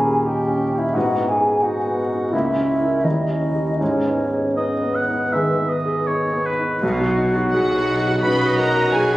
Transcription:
Already playing: grand piano D#2 A#2 C#4 D#4 G4, clarinet G#4, flute G#5
0.04 grand piano G4
0.25 grand piano D#4, clarinet G4, flute G5
0.48 grand piano C#4
0.72 grand piano D#4
0.77 clarinet E4, flute E5
0.94 grand piano G#2, french horn section B3 D#4, clarinet F#4, flute F#5
1.17 grand piano B3
1.28 clarinet G#4, flute G#5
1.39 grand piano G#4
1.62 grand piano D#4, clarinet F#4, flute F#5
1.87 grand piano B3
2.09 grand piano D#4
2.30 grand piano C#2, french horn section A#3 E4, clarinet E4, flute E5
2.56 grand piano C#4
2.80 grand piano E4 A#4
3.03 grand piano D#2, french horn section G3 E4, clarinet D#4, flute D#5
3.30 grand piano C#4
3.55 grand piano E4 G4
3.77 grand piano G#2, french horn section G#3 D#4, clarinet C#4, flute C#5
4.05 grand piano B3
4.31 grand piano G#4
4.56 clarinet B3, grand piano D#4, flute B4, oboe D#5
4.83 grand piano B3
4.96 oboe F#5
5.08 grand piano D#4
5.32 grand piano D#3, french horn section G#3 D#4, oboe E5
5.60 grand piano B3
5.70 oboe D#5
5.86 grand piano G#4
6.07 grand piano D#4, oboe C#5
6.33 grand piano B3
6.46 oboe B4
6.59 grand piano D#4
6.81 grand piano B1, double bass section B1, cello section B2, french horn section F#3 D#4, trumpet F#4
7.01 grand piano F#4
7.18 grand piano D#4
7.35 grand piano F#4
7.53 double bass section B1, cello section B2, violin section F#4 F#5, clarinet F#4, grand piano G#4, flute F#5
7.71 grand piano F#4
7.90 grand piano D#4
8.08 grand piano F#4
8.22 double bass section B1, grand piano F#2, cello section B2, clarinet B4, violin section B4 B5, viola section D#5, flute B5
8.42 grand piano F#4
8.57 grand piano D#4, violin section A#4 A#5, clarinet A#4, flute A#5
8.77 grand piano F#4
8.92 double bass section B1, cello section B2, violin section G#4 G#5, grand piano G#4, clarinet G#4, viola section B4, flute G#5
9.11 grand piano F#4

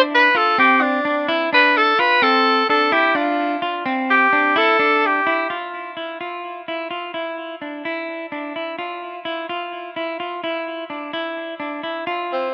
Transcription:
Already playing: clean electric guitar D4
0.15 tenor saxophone B4
0.35 clean electric guitar F4, tenor saxophone A4
0.58 clean electric guitar C4, tenor saxophone G4
0.82 tenor saxophone D4
1.05 clean electric guitar D4
1.28 clean electric guitar E4
1.53 clean electric guitar D4, tenor saxophone B4
1.77 tenor saxophone A4
1.99 clean electric guitar F4, tenor saxophone B4
2.22 clean electric guitar C4, tenor saxophone A4
2.69 clean electric guitar D4, tenor saxophone A4
2.92 clean electric guitar E4, tenor saxophone G4
3.15 clean electric guitar D4, tenor saxophone F4
3.62 clean electric guitar F4
3.86 clean electric guitar C4
4.10 tenor saxophone G4
4.33 clean electric guitar D4
4.56 clean electric guitar E4, tenor saxophone A4
4.79 clean electric guitar D4
5.06 tenor saxophone G4
5.27 clean electric guitar E4
5.50 clean electric guitar F4
5.97 clean electric guitar E4
6.21 clean electric guitar F4
6.68 clean electric guitar E4
6.91 clean electric guitar F4
7.14 clean electric guitar E4
7.62 clean electric guitar D4
7.85 clean electric guitar E4
8.32 clean electric guitar D4
8.56 clean electric guitar E4
8.79 clean electric guitar F4
9.25 clean electric guitar E4
9.49 clean electric guitar F4
9.96 clean electric guitar E4
10.20 clean electric guitar F4
10.44 clean electric guitar E4
10.90 clean electric guitar D4
11.13 clean electric guitar E4
11.60 clean electric guitar D4
11.83 clean electric guitar E4
12.07 clean electric guitar F4
12.33 tenor saxophone C4

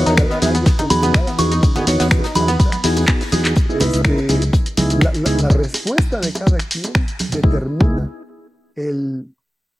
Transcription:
Already playing: tonewheel organ B3 D#4 F#4 C#5
0.06 fingered electric bass E2, synth arpeggio sound D#4, snare, closed hi-hat, shaker
0.17 tonewheel organ B3 D#4 F#4 B4, finger snap, kick, snare, closed hi-hat, ride, shaker
0.31 synth arpeggio sound B3, closed hi-hat, shaker
0.42 fingered electric bass E2, tonewheel organ B3 D#4 F#4 G#4, snare, closed hi-hat, open hi-hat, ride, high conga, shaker
0.55 synth arpeggio sound B3, closed hi-hat, shaker
0.66 kick, snare, closed hi-hat, ride, shaker
0.79 synth arpeggio sound D#4, closed hi-hat, high bongo, low conga, shaker
0.90 fingered electric bass E2, tonewheel organ B3 D#4 F#4 G#4, synth bell B5, closed hi-hat, open hi-hat, ride, high conga, shaker
1.03 synth arpeggio sound B3, closed hi-hat, high bongo, shaker
1.14 finger snap, kick, snare, closed hi-hat, ride, shaker
1.27 synth arpeggio sound B3, snare, closed hi-hat, shaker
1.38 fingered electric bass E2, tonewheel organ B3 D#4 F#4 G#4, synth bell C#6, snare, closed hi-hat, open hi-hat, ride, high bongo, shaker
1.52 synth arpeggio sound D#4, closed hi-hat, shaker
1.63 kick, closed hi-hat, ride, shaker
1.75 tonewheel organ B3 D#4 F#4 G#4, synth arpeggio sound B3, snare, closed hi-hat, low conga, shaker
1.87 fingered electric bass E2, tonewheel organ B3 D#4 F#4 C#5, snare, closed hi-hat, open hi-hat, ride, high bongo, shaker
2.00 fingered electric bass E2, synth arpeggio sound B3, snare, closed hi-hat, shaker
2.11 tonewheel organ B3 D#4 F#4 B4, finger snap, kick, snare, closed hi-hat, ride, shaker
2.24 synth arpeggio sound D#4, snare, closed hi-hat, shaker
2.35 fingered electric bass E2, tonewheel organ B3 D#4 F#4 G#4, synth bell B5, snare, closed hi-hat, open hi-hat, ride, high conga, shaker
2.48 synth arpeggio sound B3, snare, closed hi-hat, high bongo, shaker
2.60 kick, closed hi-hat, ride, shaker
2.72 synth arpeggio sound B3, finger snap, closed hi-hat, high conga, shaker
2.84 fingered electric bass E2, tonewheel organ B3 D#4 F#4 G#4, synth arpeggio sound E4, snare, open hi-hat, ride, shaker
2.97 closed hi-hat, high bongo, shaker
3.08 tonewheel organ B3 D#4 F#4 G#4, synth arpeggio sound B3, finger snap, kick, snare, clap, ride, shaker
3.21 snare, closed hi-hat, open hi-hat, shaker
3.32 fingered electric bass E2, tonewheel organ B3 D#4 F#4 G#4, synth arpeggio sound G#4, open hi-hat, ride, high bongo, high conga, shaker
3.45 snare, clap, closed hi-hat, shaker
3.56 kick, closed hi-hat, shaker
3.69 tonewheel organ B3 D#4 E4 G#4, shaker
3.80 fingered electric bass C#2, tonewheel organ B3 D#4 E4 B4, closed hi-hat, open hi-hat, low conga, shaker
3.93 fingered electric bass C#2, snare, closed hi-hat, shaker
4.04 tonewheel organ B3 D#4 E4 A#4, finger snap, kick, snare, closed hi-hat, shaker
4.18 closed hi-hat, shaker
4.29 fingered electric bass C#2, tonewheel organ B3 D#4 E4 G#4, snare, closed hi-hat, open hi-hat, high conga, shaker
4.42 closed hi-hat, shaker
4.53 kick, closed hi-hat, shaker
4.66 closed hi-hat, shaker
4.77 fingered electric bass C#2, tonewheel organ B3 D#4 E4 G#4, closed hi-hat, open hi-hat, high conga, shaker
4.90 closed hi-hat, high bongo, shaker
5.01 finger snap, kick, snare, closed hi-hat, shaker
5.14 snare, closed hi-hat, shaker
5.25 fingered electric bass C#2, tonewheel organ B3 D#4 E4 G#4, snare, closed hi-hat, open hi-hat, high bongo, shaker
5.39 closed hi-hat, shaker
5.50 kick, shaker
5.64 shaker
5.74 open hi-hat, high bongo, shaker
5.87 closed hi-hat, shaker
5.98 finger snap, kick, shaker
6.12 shaker
6.23 open hi-hat, high conga, shaker
6.35 closed hi-hat, high bongo, shaker
6.47 kick, shaker
6.59 finger snap, closed hi-hat, shaker
6.71 open hi-hat, shaker
6.84 closed hi-hat, high bongo, shaker
6.95 finger snap, kick, shaker
7.08 closed hi-hat, shaker
7.19 open hi-hat, high bongo, high conga, shaker
7.32 closed hi-hat, low conga, shaker
7.43 fingered electric bass C#2, tonewheel organ B3 D#4 E4 G#4, kick
7.80 fingered electric bass C#2, tonewheel organ B3 D#4 E4 G#4, kick

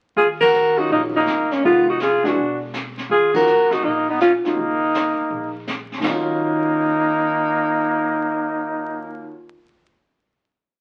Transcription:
0.16 upright bass D#2, trumpet F4, alto saxophone G#4, brush sweep, kick
0.41 trumpet F#4, alto saxophone A#4, kick, ride
0.53 hi-hat pedal
0.77 grand piano D#3 F#3 C#4 F4, trumpet D#4, alto saxophone F#4
0.90 upright bass A#1, trumpet A#3, alto saxophone D#4, brush sweep, kick
1.16 trumpet A#3, alto saxophone D#4
1.26 upright bass F#1, snare, hi-hat pedal
1.51 trumpet A#3, alto saxophone C#4, snare
1.63 upright bass F1, grand piano D#3 G#3 B3 F4, trumpet B3, alto saxophone F4, brush sweep, kick
1.88 trumpet D#4, alto saxophone F#4
2.00 trumpet F4, alto saxophone G#4, snare, hi-hat pedal
2.24 grand piano E3 G#3 D4 F#4, trumpet D4, snare
2.28 alto saxophone F#4
2.36 upright bass E1, brush sweep, kick
2.74 snare, hi-hat pedal
2.98 snare
3.09 upright bass D#2, trumpet F4, alto saxophone G#4, brush sweep, kick
3.34 grand piano D#3 F#3 C#4 F4, trumpet F#4, alto saxophone A#4, kick, ride
3.47 hi-hat pedal
3.58 upright bass F2
3.71 upright bass C#2, trumpet D#4, alto saxophone F#4, snare
3.83 upright bass A#1, trumpet A#3, alto saxophone D#4, brush sweep, kick
4.09 trumpet B3, alto saxophone D#4
4.20 trumpet C#4, alto saxophone F4, snare, hi-hat pedal
4.44 grand piano D#3 F#3 C#4 F4, trumpet A#3, alto saxophone D#4, muted upright bass stroke, snare
4.57 upright bass F#1, brush sweep, kick
4.94 snare, hi-hat pedal
5.17 muted upright bass stroke
5.30 upright bass A#1, brush sweep, kick
5.67 snare, hi-hat pedal
5.92 snare
5.98 grand piano D#2 D#3
6.03 upright bass D#2, grand piano F#3 C#4, trumpet A#3, alto saxophone D#4, snare, floor tom, splash
6.10 grand piano F4

